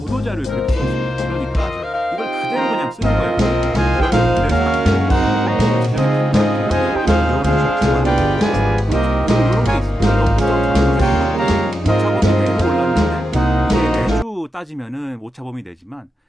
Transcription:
0.06 G#1 G#2 F3 A#3 C4, open hi-hat
0.44 G#2 F3 A#3 C4, closed hi-hat
0.48 F3 C4 D#4 A#4
0.68 A#3, muted upright bass stroke, kick, crash
0.72 D#4 F4 C5
0.80 C2 G#2 F3 G#3 A#3 C4 D#4 F4
0.84 C4
1.18 G#2 F3 A#3 C4, cross-stick, closed hi-hat
1.54 C4 F4 A#4 D#5, kick, crash
1.81 D#4 A#4 C5 F5
1.93 D#4 A#4 C5 F5
2.16 C4 D#4 F4 G4 C5 D#5 G5
2.52 D#3 F3 A#3 F4 C5 D#5 A#5
3.01 G#1 G#2 F3 G#3 A#3 C4 D#4 F4 A#4 D#5, ride
3.24 muted upright bass stroke
3.37 B1 G#2 F3 A#3 C4 D#4 F4 A#4 D#5, snare, hi-hat pedal, ride
3.63 ride
3.74 C2 G#2 D#3 F3 G#3 A#3 C4 F4 C5 D#5 G#5, snare, ride
3.98 D#4 G4 G#4 C5 G5, kick
4.10 A#1 G#2 F3 A#3 C4 D#4 F4 A#4 C5 F5, snare, hi-hat pedal, ride
4.24 G#1
4.36 F1, ride
4.47 D#2 C#3 D#3 F#3 G#3 A#3 C#4 F#4 A#4 F5, ride
4.52 C#4 F#4
4.74 ride
4.85 F#2 D#3 G#3 C#4 F#4, snare, hi-hat pedal, ride
5.08 C4 D#4 F#4 A#4 C5 F#5, kick, crash
5.22 G#2 C3 F#3 A#3 C4 F#4
5.44 D#3 F#3 A#3 F#4 C5 D#5 A#5
5.59 G#2 A#2 F#3 A#3 C4, snare, hi-hat pedal, ride
5.84 ride
5.92 C#3 F3 G#3 C4 D#4
5.96 C#3 F3 C4 D#4 F4 G#4 D#5, ride
6.30 G#2 C#3 F3 G#3 C4 D#4 F4 G#4, snare, hi-hat pedal, ride
6.34 C4 D#4 D#5
6.67 F2 C3 C#3 F3 G#3 F4 C5 D#5 G#5, ride
6.71 F3 C4 D#4
6.92 G4, muted upright bass stroke
6.96 D#4 G#4 C5 G5
7.04 D#2 C#3 G#3 C4 F4 G#4 C5 F5, snare, hi-hat pedal, ride
7.08 F3 C4 D#4
7.42 D2 D3 G#3 C4 D4 F4 G#4 C5 F5, ride
7.47 G#4
7.69 muted upright bass stroke
7.81 C2 D3 C4 F4 G#4, snare, hi-hat pedal, ride
8.03 B3 D4 F4 G4 B4 D5 G5, ride
8.17 G1 F3 G3 B3 F4 G4 G#4, ride
8.39 D3 F3 G#3 F4 B4 D5 G#5, muted upright bass stroke, snare, ride
8.53 G#1 G3 B3 F4 G#4, hi-hat pedal
8.78 ride
8.88 C2 A#2 C3 G3 A#3 D#4 G4 A#4 D#5, ride
8.92 C4 G4
9.25 A#1 C3 G3 A#3 C4 D#4 G4 A#4 D#5, snare, hi-hat pedal, ride
9.29 A#3 D#4 G4
9.52 ride
9.62 G1 G#3, ride
9.66 C3 A#3 D#4 F4 G4 A#4 C#5 G#5
9.99 G#1 C3 G3 A#3 D#4 F4 A#4 C5, snare, hi-hat pedal, ride
10.03 G4 F5
10.26 kick, ride
10.35 A#1 G#3 A#3 C#4 F4, ride
10.39 C#4 G#4 C5 F5
10.74 C2 A#3 C#4 G#4 C5, snare, hi-hat pedal, ride
10.97 A#3 C#4 F4 G4 A#4 C#5 G5, kick, crash
11.09 D#2 C#3 D#3 F3 G3 C#4 D#4
11.13 F4
11.33 C#3 G3 A#3
11.37 G4 C#5 F5 A#5
11.48 F2 D#3 G3 C#4 F4, snare, hi-hat pedal, ride
11.72 ride
11.82 G#2 C3 F3 A#3 C4 D#4 F4 G#4, ride
11.86 F3 A#3 C4 F4 A#4 D#5
12.21 G2 G#2 F3 A#3 C4 D#4 F4 A#4 D#5, snare, hi-hat pedal, ride
12.25 C4
12.46 ride
12.56 F2 G#2 F3 C4 F4, ride
12.61 A#3 C4 D#4 A#4 C5 F5
12.96 D#2 G#2 F3 A#3 C4, snare, hi-hat pedal, ride
13.32 C2 C3 F#3 A#3 D#4 F#4 A#4 C5 F#5, ride
13.37 D#4
13.69 A#1 C3 D#3 F#3 A#3 D#4 F#4 C5 D#5 A#5, snare, hi-hat pedal, ride
13.94 ride
14.06 A1 F2 C#3 D#3 F3 A3 C4 D#4 F4 A4 C5 F5, snare
14.10 C#4

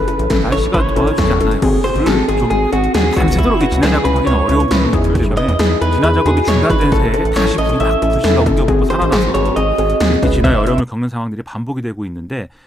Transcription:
Already playing: B4
0.08 C#4 E4 A4, closed hi-hat
0.19 A1, closed hi-hat
0.30 A1 C#4 E4 A4, kick, snare, closed hi-hat
0.52 A1 C#4 E4 A4 C#5, closed hi-hat
0.63 closed hi-hat
0.74 A1 C#4 E4 A4 C#5, kick, closed hi-hat
0.96 A1 C#4 E4 A4, closed hi-hat
1.07 closed hi-hat
1.18 E2 C#4 E4 A4, kick, snare, closed hi-hat
1.40 F#1 C#4 E4 A4, closed hi-hat
1.51 closed hi-hat
1.62 G#1 C4 F#4 G#4, kick, closed hi-hat, crash
1.84 C4 F#4 G#4 C5, closed hi-hat
1.95 G#1, closed hi-hat
2.06 G#1 C4 F#4 G#4 A4, snare, closed hi-hat
2.28 G#1 C4 F#4 G#4, closed hi-hat
2.40 closed hi-hat
2.50 G#1 C4 F#4 G#4, closed hi-hat
2.73 G#1 C4 F#4 G#4, closed hi-hat
2.84 closed hi-hat
2.94 D#2 C4 F#4 G#4, snare, closed hi-hat
3.16 C#2 C#4 E4 F#4 B4, kick, closed hi-hat
3.28 closed hi-hat
3.38 E4, kick, closed hi-hat
3.61 C#4 E4 F#4 B4, closed hi-hat
3.72 C#2, closed hi-hat
3.83 C#2 C#4 E4 G#4 B4, snare, closed hi-hat
4.05 C#2 C#4 E4 B4, closed hi-hat
4.16 closed hi-hat
4.27 C#2 C#4 E4 B4 C#5, closed hi-hat
4.49 C#2 C#4 E4 B4, closed hi-hat
4.60 closed hi-hat
4.71 C#2 C#4 E4 B4, snare, closed hi-hat
4.93 E2 D#4 E4 G#4, kick, closed hi-hat
5.04 closed hi-hat
5.15 kick, closed hi-hat
5.37 D#4 E4 B4 D#5, closed hi-hat
5.48 E2, closed hi-hat
5.59 E2 D#4 E4 G#4, snare, closed hi-hat
5.81 E2 D#4 E4 G#4 B4, closed hi-hat
5.93 closed hi-hat
6.03 E2 D#4 E4 G#4 B4, closed hi-hat
6.25 E2 D#4 E4 F#4 G#4, closed hi-hat
6.37 closed hi-hat
6.47 E2 D#4 E4 G#4 C#5, snare, closed hi-hat
6.70 G#1 D#4 E4 B4, kick, closed hi-hat
6.81 closed hi-hat
6.92 A1 C#4 E4 A4, kick, closed hi-hat
7.14 C#4 E4 A4, closed hi-hat
7.25 A1, closed hi-hat
7.36 A1 C#4 E4 A4 C#5, snare, closed hi-hat
7.58 A1 C#4 E4 A4 D#5, closed hi-hat
7.69 closed hi-hat
7.80 A1 C#4 E4 A4 E5, closed hi-hat
8.02 A1 C#4 E4 A4, closed hi-hat
8.13 closed hi-hat
8.24 E2 C#4 E4 A4, snare, closed hi-hat
8.46 F#1 C#4 E4 A4, kick, closed hi-hat
8.57 closed hi-hat
8.68 G#1 C4 F#4 G#4, kick, closed hi-hat
8.90 C4 F#4 G#4 C5, closed hi-hat
9.01 G#1, closed hi-hat
9.12 G#1 C4 F#4 G#4, snare, closed hi-hat
9.34 G#1 C4 F#4 G#4 C#5, closed hi-hat
9.45 closed hi-hat
9.56 G#1 C4 F#4 G#4 D#5, closed hi-hat
9.78 G#1 C4 F#4 G#4, closed hi-hat
9.90 closed hi-hat
10.00 D#2 C4 F#4 G#4, snare, closed hi-hat
10.23 C#2 C#4 E4 B4, kick, closed hi-hat
10.34 closed hi-hat
10.44 E5, kick, closed hi-hat
10.66 C#4 E4 B4, closed hi-hat
10.78 C#2, closed hi-hat

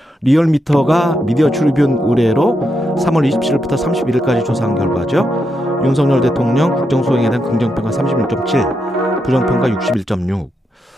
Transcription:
0.73 D#3 F#3 A#3 D#4 F4 F#4 A#4 D#5 F5, kick, closed hi-hat
0.97 closed hi-hat
1.09 F4 F#4 A#4 D#5 G#5, closed hi-hat
1.21 kick, closed hi-hat
1.43 D#3 F#3 A#3 F4 F#4 A#4 D#5 F#5, closed hi-hat
1.56 closed hi-hat
1.68 kick, closed hi-hat
1.91 F4 F#4 A#4 D#5 F5, closed hi-hat
2.03 closed hi-hat
2.15 kick, closed hi-hat
2.26 F4 F#4 A#4 D#5 F5
2.38 closed hi-hat
2.50 closed hi-hat
2.60 D#3 F#3 A#3 F4 F#4 A#4 D#5 F5, kick, closed hi-hat
2.85 closed hi-hat
2.97 F4 F#4 A#4 D#5 G#5, closed hi-hat
3.08 kick, closed hi-hat
3.31 D#3 F#3 A#3 F4 F#4 A#4 D#5 F#5, closed hi-hat
3.43 closed hi-hat
3.55 kick, closed hi-hat
3.79 F4 F#4 A#4 D#5 F5, closed hi-hat
3.90 closed hi-hat
4.02 kick, closed hi-hat
4.14 F4 F#4 A#4 D#5 F5
4.25 closed hi-hat
4.37 closed hi-hat
4.48 C#3 F3 A#3 C#4 F4 A#4 C#5 F5, kick, closed hi-hat
4.72 closed hi-hat
4.84 C#4 F4 A#4 C#5 A#5, closed hi-hat
4.96 kick, closed hi-hat
5.18 C#3 F3 A#3 C#4 F4 A#4 C#5 G#5, closed hi-hat
5.31 closed hi-hat
5.43 kick, closed hi-hat
5.66 C#4 F4 A#4 C#5 D#5, closed hi-hat
5.78 closed hi-hat
5.89 kick, closed hi-hat
6.01 C#4 F4 A#4 C#5 D#5
6.13 closed hi-hat
6.25 closed hi-hat
6.35 C#3 F3 A#3 C#4 F4 A#4 C#5 F5, kick, closed hi-hat
6.60 closed hi-hat
6.71 C#4 F4 A#4 C#5 A#5, closed hi-hat
6.83 kick, closed hi-hat
6.95 closed hi-hat
7.05 C#3 F3 A#3 C#4 F4 G#4 A#4 C#5 G#5, closed hi-hat
7.18 closed hi-hat
7.30 kick, closed hi-hat
7.42 closed hi-hat
7.54 closed hi-hat
7.65 closed hi-hat
7.77 kick, closed hi-hat
7.89 C#4 F4 A#4 C#5 D#5
8.00 closed hi-hat
8.12 closed hi-hat
8.24 F#3 D#4 F4 F#4 A#4 D#5 F5, kick, closed hi-hat
8.47 closed hi-hat
8.59 F4 F#4 A#4 D#5 G#5, closed hi-hat
8.71 kick, closed hi-hat
8.94 F4 F#4 A#4 D#5 F#5, closed hi-hat
9.06 closed hi-hat
9.18 kick, closed hi-hat
9.41 F4 F#4 A#4 D#5 F5, closed hi-hat
9.53 closed hi-hat
9.64 kick, closed hi-hat
9.76 F4 F#4 A#4 D#5 F5
9.88 D#5, closed hi-hat

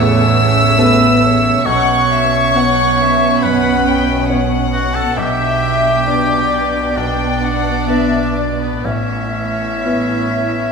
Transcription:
Already playing: A1 E2 A2 C#3 B3 C#4 A4 C#5 E5 E6
0.78 B3 C#4 A4 B4
1.24 C#5
1.66 B1 B2 B3 C#4 C#5 F#5 C#6
2.13 E5
2.55 B3 C#4 C#5 F#5
3.00 E5
3.42 F#2 B4 F#5 B5
3.87 G5
4.29 B3 C#4 C#5 F#5
4.73 F#4 F#5
4.94 A4 A5
5.16 B1 B2 B3 D4 G4 E5 G5
6.07 B3 D4 B4 D5
6.96 B1 D4 D5 G5
7.42 F#5
7.88 B3 D4 B4 E5
8.36 D5
8.60 B3 B4
8.85 A1 A2 B3 C#4 E4 C#5 E5
9.85 B3 E4 B4

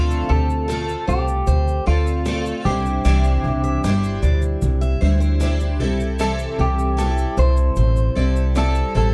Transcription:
Already playing: D2 D3 A3 C4 F4 A4
0.11 shaker
0.29 D2 G4 A4, cajon bass
0.50 cajon slap, shaker
0.68 A3 C4 F4 A4, cajon slap, shaker
0.89 shaker
1.07 C2 G4 C5, cajon bass, shaker
1.28 cajon slap, shaker
1.47 D2 C5, cajon bass, shaker
1.68 shaker
1.86 D2 C4 F4 A4 D5
2.07 shaker
2.25 A3 C4 F4 A4 D5, cajon slap, shaker
2.46 shaker
2.65 C2 G3 D4 E4 G4 C5, cajon bass
2.85 cajon slap, shaker
3.05 C2 C3 E3 G3 D4 E4 C5 D5, shaker
3.24 shaker
3.44 C2, cajon bass
3.64 E5, cajon slap, shaker
3.84 G1 G3 D4 E4 C5, cajon slap, shaker
4.04 shaker
4.22 D2 D5, cajon bass, shaker
4.42 cajon slap, shaker
4.62 C2, cajon bass, shaker
4.81 E5, shaker
5.01 D2 G3 D4 E4 C5, cajon slap
5.20 C5, shaker
5.40 G3 D4 E4 C5, cajon slap, shaker
5.60 shaker
5.80 C2 G3 C4 E4 A4, cajon bass
6.00 cajon slap, shaker
6.19 C3 E3 G3 C4 E4 A4, cajon slap, shaker
6.39 shaker
6.59 C2 G4, cajon bass
6.78 cajon slap, shaker
6.97 G3 C4 E4 A4, cajon slap, shaker
7.18 shaker
7.37 C2 C5, cajon bass, shaker
7.57 cajon slap, shaker
7.76 A1 C5, cajon bass, shaker
7.96 shaker
8.15 C2 G3 C4 E4 A4 D5
8.36 shaker
8.55 G3 C4 E4 A4 D5, cajon slap, shaker
8.75 shaker
8.95 A1 G3 C4 E4 A4 C5, cajon bass

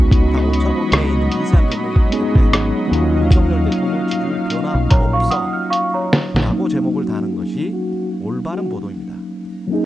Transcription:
Already playing: C#2 F#3 G#3 B3 C#4 D#4 F#4 D#5 B5 C#6
0.11 kick, closed hi-hat
0.38 cross-stick
0.54 closed hi-hat
0.92 C#2, cross-stick, closed hi-hat
1.31 closed hi-hat
1.53 kick
1.71 closed hi-hat
1.96 kick
2.10 G#3 B3 C#4 D#4 G#4, closed hi-hat
2.35 G#1, kick
2.53 cross-stick, closed hi-hat
2.88 D#2 F#3 A#3 C#4 F5
2.93 D#4 F4, closed hi-hat
3.31 kick, closed hi-hat
3.72 closed hi-hat
4.12 closed hi-hat
4.50 closed hi-hat
4.75 B1
4.90 A#1 C#5 A#5, kick, closed hi-hat
5.13 F5 C#6
5.30 F#5 D#6, closed hi-hat
5.53 F6
5.70 F5 C#6, closed hi-hat
5.94 C#5 A#5
6.13 snare, open hi-hat
6.34 A#1, snare
6.49 F#3 A#3 C#4
6.53 D#4 F5
6.94 F#4
7.33 G#4
7.73 F#4
8.53 F#4
9.67 F#3 A#3 C#4
9.72 D#4 G#4

